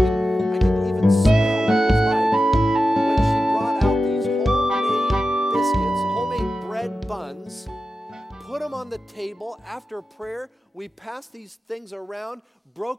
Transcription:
0.00 0.57 D2 medium
0.00 1.25 F#3 medium
0.00 0.38 A3 medium
0.00 1.23 F#4 medium
0.39 1.24 A3 medium
0.61 1.02 F#2 medium
0.61 kick medium
1.03 1.25 G2 medium
1.25 1.85 A2 medium
1.25 1.66 A3 medium
1.25 2.31 C#4 medium
1.25 2.53 E4 medium
1.25 1.72 E5 loud
1.25 kick medium
1.68 3.79 A3 medium
1.68 2.14 F#5 medium
1.89 2.49 A2 medium
1.89 kick medium
2.13 2.37 A5 medium
2.32 2.95 C#4 medium
2.32 2.78 B5 medium
2.53 3.13 A2 medium
2.53 3.18 E4 medium
2.53 kick medium
2.76 4.00 A5 loud
2.96 3.59 C#4 medium
3.18 3.78 A2 medium
3.18 3.80 E4 medium
3.18 kick medium
3.61 3.80 C#4 medium
3.82 4.42 G2 medium
3.82 4.23 B3 soft
3.82 4.89 D4 medium
3.82 5.09 G4 medium
3.82 kick medium
4.24 6.36 B3 medium
4.46 5.06 G2 medium
4.46 4.68 D6 loud
4.46 kick medium
4.70 4.79 G5 medium
4.70 4.78 B5 medium
4.70 5.11 D6 loud
4.89 5.53 D4 medium
5.10 5.70 G2 medium
5.10 6.36 G4 medium
5.10 5.19 G5 medium
5.10 5.20 B5 medium
5.10 5.57 D6 medium
5.10 kick medium
5.54 6.37 D4 medium
5.54 6.79 B5 loud
5.74 6.16 F#2 medium
5.74 kick medium
6.17 6.38 E2 medium
6.38 6.98 D2 medium
6.38 6.80 F#3 medium
6.38 7.46 A3 medium
6.38 7.67 F#4 medium
6.38 kick medium
6.81 8.95 F#3 medium
7.03 7.62 D2 medium
7.03 kick medium
7.46 8.09 A3 medium
7.67 8.27 D2 medium
7.67 8.93 F#4 medium
7.67 8.09 A5 loud
7.67 kick medium
8.09 8.95 A3 medium
8.09 8.19 E5 medium
8.09 8.21 F#5 medium
8.09 8.32 A5 loud
8.30 8.72 F#2 medium
8.30 8.40 G5 medium
8.30 8.40 B5 medium
8.30 8.72 D6 loud
8.30 kick medium
8.72 8.95 G2 medium
8.72 9.39 C6 medium
8.95 9.54 A2 medium
8.95 9.36 A3 medium
8.95 10.00 C#4 medium
8.95 10.22 E4 medium
8.95 kick medium
9.37 11.48 A3 medium
9.37 9.58 A5 medium
9.59 10.18 A2 medium
9.59 9.68 E5 medium
9.59 9.70 F#5 medium
9.59 10.22 A5 medium
9.59 kick medium
10.01 10.64 C#4 medium
10.22 10.82 A2 medium
10.22 10.86 E4 medium
10.22 kick medium
10.66 11.28 C#4 medium
10.86 11.46 A2 medium
10.86 11.48 E4 medium
10.86 kick medium
11.29 11.48 C#4 medium

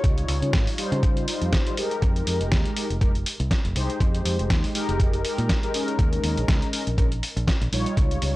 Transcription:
0.00 0.25 C#2 medium
0.00 0.75 G3 medium
0.00 0.76 D#4 medium
0.00 0.76 F4 medium
0.00 0.76 C#5 medium
0.00 kick loud
0.00 closed hi-hat medium
0.18 closed hi-hat soft
0.28 0.40 C#2 medium
0.28 open hi-hat loud
0.42 0.52 C#3 medium
0.42 closed hi-hat soft
0.53 0.65 G#1 loud
0.53 kick loud
0.53 snare loud
0.53 closed hi-hat medium
0.67 open hi-hat medium
0.78 1.25 G3 loud
0.78 1.25 D#4 medium
0.78 1.25 F4 medium
0.78 1.26 C5 loud
0.78 open hi-hat loud
0.92 1.25 C#3 medium
0.92 closed hi-hat soft
1.03 kick loud
1.03 closed hi-hat medium
1.17 closed hi-hat soft
1.28 1.63 G3 medium
1.28 1.63 D#4 medium
1.28 1.63 F4 medium
1.28 1.64 C5 medium
1.28 open hi-hat loud
1.42 1.51 F2 medium
1.42 closed hi-hat soft
1.53 kick loud
1.53 snare loud
1.53 closed hi-hat medium
1.66 1.75 G3 medium
1.66 1.75 D#4 medium
1.66 1.75 F4 medium
1.66 1.75 C5 loud
1.66 closed hi-hat soft
1.77 2.74 G#3 medium
1.77 2.74 D#4 medium
1.77 2.74 G4 medium
1.77 2.75 A#4 medium
1.77 open hi-hat loud
1.91 closed hi-hat soft
2.02 2.24 F2 medium
2.02 kick loud
2.02 closed hi-hat medium
2.16 closed hi-hat soft
2.27 2.39 F2 medium
2.27 open hi-hat loud
2.41 2.50 F1 medium
2.41 closed hi-hat soft
2.52 2.63 D#2 loud
2.52 kick loud
2.52 snare loud
2.52 closed hi-hat medium
2.65 closed hi-hat soft
2.76 2.86 G#3 medium
2.76 2.86 D#4 medium
2.76 2.86 G4 medium
2.76 2.86 A#4 medium
2.76 open hi-hat loud
2.90 3.23 F1 medium
2.90 closed hi-hat soft
3.01 3.10 G#3 medium
3.01 3.11 D#4 medium
3.01 3.11 G4 medium
3.01 3.11 A#4 medium
3.01 kick loud
3.01 closed hi-hat medium
3.15 closed hi-hat soft
3.26 open hi-hat loud
3.40 3.49 C2 medium
3.40 closed hi-hat soft
3.51 kick loud
3.51 snare loud
3.51 closed hi-hat medium
3.65 3.74 F1 medium
3.65 closed hi-hat soft
3.75 3.87 C2 medium
3.75 4.72 G#3 medium
3.75 4.72 D#4 medium
3.75 4.73 G4 medium
3.75 4.73 C5 medium
3.75 open hi-hat loud
3.90 closed hi-hat soft
4.00 4.22 F2 medium
4.00 kick loud
4.00 closed hi-hat medium
4.15 closed hi-hat soft
4.25 4.37 F2 medium
4.25 open hi-hat medium
4.39 4.48 F1 medium
4.39 closed hi-hat soft
4.50 4.62 D#2 medium
4.50 kick loud
4.50 snare loud
4.50 closed hi-hat medium
4.64 open hi-hat medium
4.74 5.22 G#3 loud
4.74 5.22 D#4 medium
4.74 5.22 G4 medium
4.74 5.22 A#4 loud
4.74 open hi-hat loud
4.89 5.22 F1 medium
4.89 closed hi-hat soft
5.00 kick loud
5.00 closed hi-hat medium
5.13 closed hi-hat soft
5.24 5.60 G#3 medium
5.24 5.60 D#4 medium
5.24 5.60 G4 medium
5.24 5.60 A#4 medium
5.24 open hi-hat loud
5.38 5.48 A#2 medium
5.38 closed hi-hat soft
5.49 kick loud
5.49 snare loud
5.49 closed hi-hat medium
5.63 5.71 G#3 medium
5.63 5.72 D#4 medium
5.63 5.72 G4 medium
5.63 5.72 A#4 loud
5.63 closed hi-hat soft
5.74 6.70 G#3 medium
5.74 6.71 C#4 medium
5.74 6.71 D#4 medium
5.74 6.71 A#4 medium
5.74 open hi-hat loud
5.88 closed hi-hat soft
5.99 6.20 D#2 medium
5.99 kick loud
5.99 closed hi-hat medium
6.13 closed hi-hat soft
6.24 6.35 D#2 medium
6.24 open hi-hat loud
6.37 6.47 A#1 medium
6.37 closed hi-hat soft
6.48 6.60 C#2 loud
6.48 kick loud
6.48 snare loud
6.48 closed hi-hat medium
6.62 closed hi-hat soft
6.73 6.82 G#3 medium
6.73 6.82 C#4 medium
6.73 6.83 D#4 medium
6.73 6.83 A#4 medium
6.73 open hi-hat loud
6.87 7.20 A#1 medium
6.87 closed hi-hat soft
6.98 7.07 G#3 medium
6.98 7.07 C#4 medium
6.98 7.07 D#4 medium
6.98 7.07 A#4 medium
6.98 kick loud
6.98 closed hi-hat medium
7.12 closed hi-hat soft
7.23 open hi-hat loud
7.36 7.46 A#1 medium
7.36 closed hi-hat soft
7.48 kick loud
7.48 snare loud
7.48 closed hi-hat medium
7.61 7.71 A#1 medium
7.61 closed hi-hat soft
7.72 7.84 A#1 medium
7.72 8.36 G3 medium
7.72 8.36 D#4 medium
7.72 8.36 F4 medium
7.72 8.36 C#5 medium
7.72 open hi-hat loud
7.86 closed hi-hat soft
7.97 8.19 C#2 medium
7.97 kick loud
7.97 closed hi-hat medium
8.11 closed hi-hat soft
8.22 8.34 C#2 medium
8.22 open hi-hat medium

